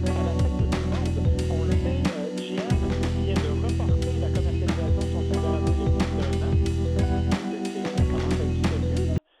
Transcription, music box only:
0.07 0.25 E4 medium
0.27 0.38 B4 medium
0.40 0.57 F#4 medium
0.59 0.71 F#4 medium
0.73 0.91 F#4 medium
0.92 1.04 E4 medium
1.05 1.24 E4 medium
1.25 1.37 B4 medium
1.38 1.56 F#4 medium
1.58 1.70 F#4 medium
1.72 1.90 F#4 medium
1.91 2.03 E4 medium
2.04 2.23 E4 medium
2.24 2.36 B4 medium
2.37 2.55 F#4 medium
2.56 2.69 F#4 medium
2.70 2.89 E4 medium
2.90 3.02 B4 medium
3.03 3.21 G4 medium
3.22 3.35 G4 medium
3.36 3.55 G4 medium
3.55 3.68 E4 medium
3.69 3.88 E4 medium
3.89 4.01 B4 medium
4.01 4.19 G4 medium
4.21 4.34 G4 medium
4.35 4.54 G4 medium
4.54 4.66 E4 medium
4.67 4.86 E4 medium
4.87 4.99 B4 medium
5.01 5.18 G4 medium
5.21 5.33 G4 medium
5.34 5.52 G4 medium
5.53 5.65 E4 medium
5.67 5.85 E4 medium
5.86 5.98 B4 medium
5.99 6.17 G4 medium
6.18 6.31 G4 medium
6.32 6.51 G4 medium
6.52 6.64 E4 medium
6.65 6.84 E4 medium
6.85 6.97 B4 medium
6.99 7.16 G4 medium
7.18 7.30 G4 medium
7.31 7.50 G4 medium
7.51 7.63 E4 medium
7.65 7.83 E4 medium
7.84 7.96 B4 medium
7.97 8.15 F#4 medium
8.16 8.29 F#4 medium
8.30 8.49 F#4 medium
8.50 8.62 E4 medium
8.63 8.82 E4 medium
8.82 8.95 B4 medium
8.96 9.14 F#4 medium

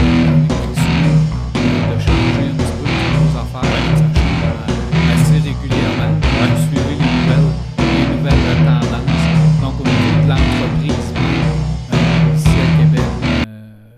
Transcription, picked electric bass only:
0.00 0.32 E1 medium
0.52 0.68 B1 medium
0.80 0.96 D2 medium
1.04 1.20 B1 medium
1.31 1.47 B1 medium
1.56 1.72 G#1 medium
1.82 1.98 G#1 medium
2.07 2.41 A1 medium
2.59 2.76 E1 medium
2.85 3.02 B1 medium
3.11 3.44 B1 medium
3.62 3.96 B1 medium
4.16 4.49 E1 medium
4.69 4.85 B1 medium
4.95 5.11 D2 medium
5.20 5.37 B1 medium
5.46 5.63 B1 loud
5.71 5.88 G#1 medium
5.99 6.15 G#1 medium
6.23 6.57 A1 medium
6.77 6.93 E1 medium
7.03 7.19 B1 medium
7.27 7.61 B1 medium
7.79 8.13 B1 medium
8.31 8.65 E1 medium
8.83 9.00 B1 medium
9.09 9.26 D2 medium
9.35 9.52 B1 medium
9.59 9.76 B1 medium
9.86 10.03 G#1 medium
10.12 10.29 G#1 loud
10.39 10.72 A1 medium
10.90 11.07 E1 medium
11.15 11.33 B1 medium
11.41 11.75 B1 medium
11.93 12.27 B1 medium
12.47 12.80 E1 medium
12.99 13.15 B1 medium
13.24 13.41 D2 medium

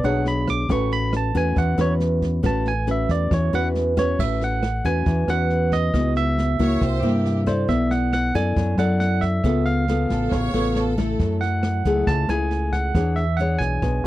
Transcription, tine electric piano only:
0.05 0.25 F#5 medium
0.28 0.48 B5 medium
0.50 0.70 D6 loud
0.72 0.92 C#6 medium
0.93 1.13 B5 loud
1.17 1.36 A5 medium
1.37 1.57 G#5 loud
1.58 1.79 F#5 medium
1.81 1.93 C#5 loud
2.46 2.66 A5 medium
2.68 2.88 G#5 loud
2.91 3.11 E5 medium
3.11 3.32 D5 medium
3.34 3.54 C#5 medium
3.55 3.68 F#5 loud
3.99 4.20 C#5 medium
4.20 4.42 E5 medium
4.44 4.87 F#5 loud
4.86 5.30 G#5 loud
5.30 5.74 F#5 loud
5.73 6.13 D#5 medium
6.17 7.51 E5 loud
7.47 7.70 C5 medium
7.69 7.91 E5 medium
7.91 8.12 F#5 medium
8.13 8.33 F#5 medium
8.35 8.80 G#5 loud
8.79 8.99 F#5 medium
9.00 9.23 F#5 medium
9.21 9.67 E5 medium
9.66 10.93 F5 medium
11.41 12.09 F#5 loud
12.07 12.30 A5 loud
12.30 12.74 G#5 loud
12.73 13.18 F#5 medium
13.16 13.39 E5 medium
13.37 13.60 F#5 loud
13.58 14.06 G#5 loud

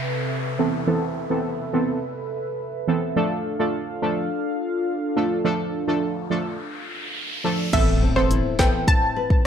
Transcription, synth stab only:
0.59 0.85 E3 medium
0.59 0.85 B3 medium
0.59 0.85 C4 medium
0.59 0.85 A4 medium
0.87 1.27 E3 medium
0.87 1.27 B3 medium
0.87 1.27 C4 medium
0.87 1.27 A4 loud
1.30 1.70 E3 medium
1.30 1.70 B3 medium
1.30 1.70 C4 medium
1.30 1.70 A4 medium
1.73 1.99 E3 medium
1.73 2.00 B3 medium
1.73 2.00 C4 medium
1.73 2.00 A4 medium
2.87 3.14 E3 medium
2.87 3.14 B3 medium
2.87 3.14 C4 medium
2.87 3.14 A4 medium
3.16 3.56 F3 medium
3.16 3.56 A3 medium
3.16 3.56 D4 medium
3.16 3.56 A4 loud
3.59 3.99 F3 medium
3.59 3.99 A3 medium
3.59 3.99 D4 medium
3.59 3.99 A4 medium
4.02 4.28 F3 medium
4.02 4.28 A3 medium
4.02 4.28 D4 medium
4.02 4.28 A4 medium
5.16 5.42 F3 medium
5.16 5.43 A3 medium
5.16 5.43 D4 medium
5.16 5.43 A4 medium
5.44 5.84 F3 medium
5.44 5.84 A3 medium
5.44 5.84 D4 medium
5.44 5.84 A4 loud
5.87 6.27 F3 medium
5.87 6.27 A3 medium
5.87 6.27 D4 medium
5.87 6.27 A4 medium
6.30 6.57 F3 medium
6.30 6.57 A3 medium
6.30 6.57 D4 medium
6.30 6.57 A4 medium
7.44 7.71 F3 medium
7.44 7.71 A3 medium
7.44 7.71 D4 medium
7.44 7.71 A4 medium
7.73 8.13 E3 medium
7.73 8.13 B3 medium
7.73 8.13 C4 medium
7.73 8.13 A4 loud
8.16 8.55 E3 medium
8.16 8.56 B3 medium
8.16 8.56 C4 medium
8.16 8.56 A4 medium
8.59 8.85 E3 medium
8.59 8.85 B3 medium
8.59 8.85 C4 medium
8.59 8.85 A4 medium

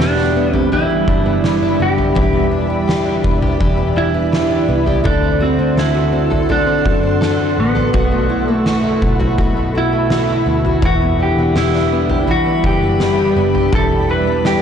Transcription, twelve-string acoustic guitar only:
0.00 0.71 E3 medium
0.00 0.35 B3 medium
0.00 0.17 D4 medium
0.00 0.53 G4 medium
0.18 1.07 D4 medium
0.36 0.89 B3 medium
0.54 0.71 G4 medium
0.72 2.14 E3 medium
0.72 1.43 G4 medium
0.90 1.25 B3 soft
1.08 1.62 D4 soft
1.26 1.79 B3 soft
1.44 1.97 G4 medium
1.62 2.51 D4 medium
1.80 2.32 B3 medium
1.98 2.14 G4 medium
2.15 3.59 E3 medium
2.15 2.86 G4 medium
2.33 2.69 B3 soft
2.51 3.05 D4 medium
2.70 3.23 B3 medium
2.88 3.41 G4 medium
3.05 3.96 D4 soft
3.24 3.76 B3 medium
3.42 3.60 G4 medium
3.60 5.12 E3 medium
3.60 4.31 G4 medium
3.77 4.13 B3 medium
3.96 4.50 D4 soft
4.14 4.67 B3 medium
4.32 4.85 G4 medium
4.51 5.26 D4 medium
4.68 5.12 B3 medium
4.86 5.04 G4 medium
5.04 6.48 D3 medium
5.04 5.77 A4 medium
5.23 5.58 C4 soft
5.40 5.94 F#4 medium
5.59 6.11 C4 medium
5.77 6.30 A4 medium
5.95 6.85 F#4 medium
6.13 6.65 C4 medium
6.30 6.49 A4 medium
6.49 7.93 D3 medium
6.49 7.21 A4 medium
6.66 7.02 C4 medium
6.86 7.39 F#4 medium
7.03 7.58 C4 soft
7.21 7.75 A4 medium
7.39 7.94 F#4 medium
7.75 7.93 A4 medium
7.93 9.37 B2 medium
7.93 8.65 F#4 medium
8.12 8.47 A3 soft
8.30 8.83 E4 medium
8.48 9.01 A3 medium
8.67 9.19 F#4 medium
8.84 9.75 E4 soft
9.02 9.55 A3 medium
9.20 9.37 F#4 medium
9.38 10.90 B2 medium
9.38 10.09 F#4 medium
9.57 9.91 A3 soft
9.75 10.28 E4 medium
9.93 10.45 A3 medium
10.11 10.64 F#4 medium
10.29 11.19 E4 medium
10.46 10.90 A3 medium
10.66 10.84 F#4 medium
10.84 12.27 E3 medium
11.02 11.37 B3 soft
11.19 11.74 D4 medium
11.38 11.91 B3 medium
11.56 12.09 G4 medium
11.74 12.63 D4 medium
11.93 12.45 B3 medium
12.10 12.28 G4 medium
12.28 13.72 E3 medium
12.46 12.81 B3 medium
12.64 13.18 D4 medium
12.82 13.35 B3 medium
13.00 13.53 G4 medium
13.18 14.09 D4 medium
13.36 13.90 B3 medium
13.54 13.72 G4 medium
13.73 14.62 E3 medium
13.73 14.44 G4 medium
13.91 14.26 B3 soft
14.09 14.62 D4 medium
14.27 14.62 B3 medium
14.45 14.62 G4 medium

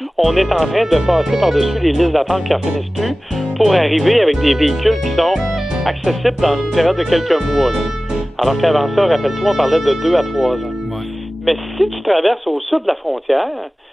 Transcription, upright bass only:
0.24 0.51 A1 medium
0.59 0.88 A1 medium
0.92 1.21 B1 medium
1.27 2.08 C#2 medium
2.28 3.10 F#2 medium
3.31 4.13 G#2 medium
4.33 5.15 C#2 medium
5.36 5.63 G1 medium
5.69 5.99 C#2 medium
6.04 6.33 B1 medium
6.38 7.20 A1 medium
7.41 8.23 E1 medium
8.44 11.95 A1 medium

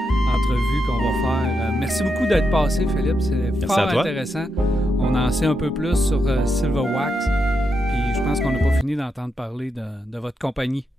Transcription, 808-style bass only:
0.10 1.25 G#1 loud
1.24 2.29 D#2 loud
2.34 3.04 F1 loud
3.03 3.65 C2 loud
4.58 5.43 F#1 loud
5.92 6.78 G1 loud
7.26 8.56 G1 loud
8.61 8.81 C#2 loud

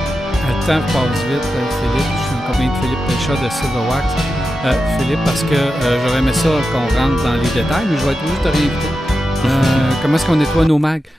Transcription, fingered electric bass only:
0.00 0.17 E1 medium
0.33 1.20 G1 medium
1.44 1.55 G1 medium
1.71 2.36 G1 medium
2.53 3.40 F#1 medium
3.61 3.73 F#1 medium
3.91 4.55 F#1 medium
4.72 5.59 A1 medium
5.81 5.92 A1 medium
6.09 6.74 A1 medium
6.90 7.77 E1 medium
8.01 8.12 E1 medium
8.29 8.93 E1 medium
9.09 9.96 G1 medium
10.20 10.30 G1 medium
10.46 10.67 G1 medium

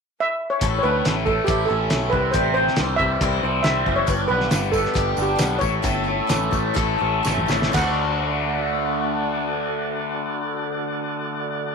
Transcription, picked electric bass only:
0.62 0.79 A1 medium
0.84 1.01 D2 medium
1.06 1.39 A1 medium
1.48 1.65 A1 medium
1.71 1.87 A1 medium
1.92 2.09 B1 medium
2.13 2.30 C2 medium
2.34 2.68 A1 medium
2.79 2.96 C2 medium
3.00 3.17 C2 medium
3.21 3.38 C2 loud
3.43 3.60 C2 medium
3.65 3.82 C2 medium
3.87 4.04 F#1 medium
4.08 4.25 G1 medium
4.30 4.47 B1 medium
4.52 4.86 G1 loud
4.96 5.13 G1 medium
5.18 5.35 G1 medium
5.39 5.57 B1 medium
5.62 5.79 A1 loud
5.84 6.20 G1 loud
6.31 6.49 A1 medium
6.52 6.71 A1 medium
6.76 6.95 A1 medium
7.02 7.20 A1 medium
7.26 7.45 A1 medium
7.49 7.69 A1 medium
7.74 11.74 D2 medium

